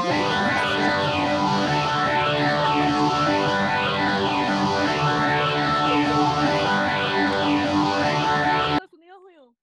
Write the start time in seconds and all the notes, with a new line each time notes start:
Already playing: F3 F4
0.10 G3 B3 D4 B4
0.29 G3 B3 D4 B4
0.49 G3 B3 D4 B4
0.69 G3 B3 D4 B4
0.88 G3 B3 D4 B4
1.06 G3 B3 D4 B4
1.25 G3 B3 D4 B4
1.46 G3 B3 D4 B4
1.66 D3 D4 F#4 A4
1.85 D3 D4 F#4 A4
2.06 D3 D4 F#4 A4
2.26 D3 D4 F#4 A4
2.46 D3 D4 F#4 A4
2.65 D3 D4 F#4 A4
2.86 D3 D4 F#4 A4
3.07 D3 D4 F#4 A4
3.27 G3 B3 D4 B4
3.47 G3 B3 D4 B4
3.66 G3 B3 D4 B4
3.87 G3 B3 D4 B4
4.08 G3 B3 D4 B4
4.27 G3 B3 D4 B4
4.48 G3 B3 D4 B4
4.65 G3 B3 D4 B4
4.86 D3 D4 F#4 A4
5.07 D3 D4 F#4 A4
5.26 D3 D4 F#4 A4
5.45 D3 D4 F#4 A4
5.67 D3 D4 F#4 A4
5.85 D3 D4 F#4 A4
6.06 D3 D4 F#4 A4
6.26 D3 D4 F#4 A4
6.46 G3 B3 D4 B4
6.65 G3 B3 D4 B4
6.86 G3 B3 D4 B4
7.04 G3 B3 D4 B4
7.25 G3 B3 D4 B4
7.44 G3 B3 D4 B4
7.64 G3 B3 D4 B4
7.83 G3 B3 D4 B4
8.03 D3 D4 F#4 A4
8.24 D3 D4 F#4 A4
8.44 D3 D4 F#4 A4
8.63 D3 D4 F#4 A4